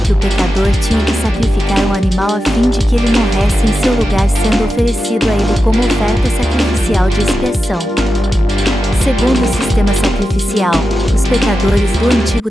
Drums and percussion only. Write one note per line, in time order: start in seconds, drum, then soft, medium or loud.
0.00 closed hi-hat medium
0.05 kick loud
0.05 closed hi-hat loud
0.05 closed hi-hat medium
0.05 tambourine soft
0.22 closed hi-hat medium
0.22 tambourine soft
0.30 snare soft
0.30 closed hi-hat soft
0.30 tambourine medium
0.39 snare loud
0.39 closed hi-hat medium
0.39 closed hi-hat loud
0.39 tambourine medium
0.56 closed hi-hat medium
0.56 open hi-hat medium
0.65 kick loud
0.65 snare medium
0.65 closed hi-hat soft
0.73 kick loud
0.73 closed hi-hat medium
0.73 tambourine soft
0.91 closed hi-hat medium
0.91 tambourine medium
1.00 snare soft
1.00 tambourine soft
1.08 snare loud
1.08 closed hi-hat medium
1.08 tambourine soft
1.17 snare soft
1.17 closed hi-hat soft
1.25 kick medium
1.25 closed hi-hat medium
1.34 tambourine soft
1.43 kick loud
1.43 closed hi-hat medium
1.43 tambourine soft
1.51 closed hi-hat soft
1.60 closed hi-hat medium
1.60 tambourine soft
1.69 snare soft
1.69 closed hi-hat soft
1.69 tambourine medium
1.77 snare loud
1.77 closed hi-hat medium
1.77 closed hi-hat loud
1.77 tambourine medium
1.94 closed hi-hat medium
2.03 kick loud
2.03 closed hi-hat soft
2.11 closed hi-hat medium
2.11 tambourine soft
2.20 snare soft
2.29 closed hi-hat medium
2.29 tambourine medium
2.46 snare loud
2.46 closed hi-hat medium
2.46 closed hi-hat loud
2.46 tambourine soft
2.55 snare medium
2.55 closed hi-hat soft
2.63 closed hi-hat medium
2.72 tambourine soft
2.80 kick loud
2.80 closed hi-hat medium
2.80 tambourine soft
2.98 closed hi-hat medium
2.98 tambourine soft
3.06 snare soft
3.06 closed hi-hat soft
3.06 tambourine medium
3.14 snare loud
3.14 closed hi-hat loud
3.14 tambourine soft
3.32 closed hi-hat medium
3.32 open hi-hat medium
3.41 kick loud
3.41 snare medium
3.41 closed hi-hat soft
3.49 kick loud
3.49 closed hi-hat medium
3.49 tambourine soft
3.67 closed hi-hat medium
3.67 tambourine medium
3.75 snare soft
3.75 tambourine soft
3.84 snare loud
3.84 closed hi-hat medium
3.84 closed hi-hat loud
3.84 tambourine soft
3.93 snare soft
3.93 closed hi-hat soft
4.01 kick medium
4.01 closed hi-hat medium
4.10 tambourine soft
4.18 kick loud
4.18 closed hi-hat medium
4.18 tambourine soft
4.27 closed hi-hat soft
4.36 closed hi-hat medium
4.36 tambourine soft
4.44 snare soft
4.44 closed hi-hat soft
4.44 tambourine medium
4.53 snare loud
4.53 closed hi-hat loud
4.53 closed hi-hat medium
4.53 tambourine medium
4.70 closed hi-hat medium
4.79 kick loud
4.79 closed hi-hat soft
4.87 closed hi-hat medium
4.87 tambourine soft
4.96 snare medium
5.04 closed hi-hat medium
5.04 tambourine medium
5.22 snare loud
5.22 closed hi-hat loud
5.22 closed hi-hat medium
5.22 tambourine soft
5.30 snare medium
5.30 closed hi-hat soft
5.39 snare medium
5.39 closed hi-hat medium
5.43 snare loud
5.43 closed hi-hat medium
5.48 snare medium
5.48 closed hi-hat medium
5.48 tambourine soft
5.52 snare medium
5.52 closed hi-hat medium
5.56 kick loud
5.56 closed hi-hat medium
5.56 tambourine soft
5.73 closed hi-hat medium
5.73 tambourine soft
5.82 snare soft
5.82 closed hi-hat soft
5.82 tambourine medium
5.91 snare loud
5.91 closed hi-hat medium
5.91 tambourine medium
6.08 closed hi-hat medium
6.08 open hi-hat medium
6.17 kick loud
6.17 snare medium
6.17 closed hi-hat soft
6.25 kick loud
6.25 closed hi-hat medium
6.25 tambourine soft
6.42 closed hi-hat medium
6.42 tambourine medium
6.51 snare soft
6.51 tambourine soft
6.60 snare loud
6.60 closed hi-hat medium
6.60 tambourine medium
6.69 snare soft
6.69 closed hi-hat soft
6.77 kick medium
6.77 closed hi-hat medium
6.86 tambourine soft
6.94 kick loud
6.94 closed hi-hat medium
6.94 tambourine soft
7.04 closed hi-hat soft
7.12 closed hi-hat medium
7.12 tambourine soft
7.20 snare soft
7.20 closed hi-hat soft
7.20 tambourine medium
7.28 snare loud
7.28 closed hi-hat medium
7.28 closed hi-hat loud
7.28 tambourine medium
7.46 closed hi-hat medium
7.55 kick loud
7.55 closed hi-hat soft
7.63 closed hi-hat medium
7.63 tambourine soft
7.72 snare soft
7.80 closed hi-hat medium
7.80 tambourine medium
7.89 closed hi-hat soft
7.98 snare loud
7.98 closed hi-hat loud
7.98 closed hi-hat medium
7.98 tambourine medium
8.06 snare soft
8.06 closed hi-hat soft
8.15 closed hi-hat medium
8.24 tambourine soft
8.32 kick loud
8.32 closed hi-hat medium
8.32 tambourine medium
8.49 closed hi-hat medium
8.49 tambourine soft
8.58 snare soft
8.58 closed hi-hat soft
8.58 tambourine medium
8.66 snare loud
8.66 closed hi-hat loud
8.66 closed hi-hat medium
8.66 tambourine medium
8.84 closed hi-hat medium
8.84 open hi-hat medium
8.92 kick loud
8.92 snare medium
8.92 closed hi-hat soft
9.00 kick loud
9.00 snare medium
9.00 closed hi-hat medium
9.00 closed hi-hat loud
9.00 tambourine soft
9.18 closed hi-hat medium
9.18 tambourine medium
9.27 snare loud
9.27 closed hi-hat medium
9.27 tambourine soft
9.36 snare medium
9.36 closed hi-hat medium
9.36 tambourine medium
9.44 snare medium
9.44 closed hi-hat soft
9.44 closed hi-hat medium
9.52 kick medium
9.52 snare medium
9.52 closed hi-hat medium
9.52 tambourine soft
9.62 snare medium
9.62 tambourine soft
9.69 kick loud
9.69 closed hi-hat medium
9.69 closed hi-hat loud
9.69 tambourine medium
9.78 closed hi-hat soft
9.87 closed hi-hat medium
9.87 tambourine soft
9.96 snare soft
9.96 closed hi-hat soft
9.96 tambourine medium
10.04 snare loud
10.04 closed hi-hat medium
10.04 closed hi-hat loud
10.04 tambourine medium
10.22 closed hi-hat medium
10.30 kick loud
10.30 closed hi-hat soft
10.39 closed hi-hat medium
10.39 tambourine medium
10.48 snare soft
10.56 closed hi-hat medium
10.56 tambourine medium
10.73 snare loud
10.73 closed hi-hat medium
10.73 closed hi-hat loud
10.73 tambourine medium
10.82 snare medium
10.82 closed hi-hat soft
10.90 snare loud
10.90 closed hi-hat medium
10.95 snare loud
10.95 closed hi-hat medium
10.99 snare medium
10.99 closed hi-hat medium
10.99 tambourine soft
11.03 snare medium
11.03 closed hi-hat medium
11.08 kick loud
11.08 closed hi-hat medium
11.08 closed hi-hat loud
11.08 tambourine medium
11.25 closed hi-hat medium
11.25 tambourine soft
11.34 snare soft
11.34 closed hi-hat soft
11.34 tambourine medium
11.42 snare loud
11.42 closed hi-hat medium
11.42 closed hi-hat loud
11.42 tambourine medium
11.60 closed hi-hat medium
11.60 open hi-hat medium
11.68 kick loud
11.68 snare medium
11.68 closed hi-hat soft
11.77 kick loud
11.77 closed hi-hat medium
11.77 tambourine soft
11.94 closed hi-hat medium
11.94 tambourine medium
12.03 snare soft
12.03 tambourine soft
12.11 snare loud
12.11 closed hi-hat medium
12.11 closed hi-hat loud
12.11 tambourine medium
12.20 snare soft
12.20 closed hi-hat soft
12.29 kick medium
12.29 closed hi-hat medium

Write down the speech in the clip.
que o pecador tinha que sacrificar um animal a fim de que ele morresse em seu lugar, sendo oferecido a ele como oferta sacrificial de expiação. Segundo o sistema sacrificial, os pecadores do Antigo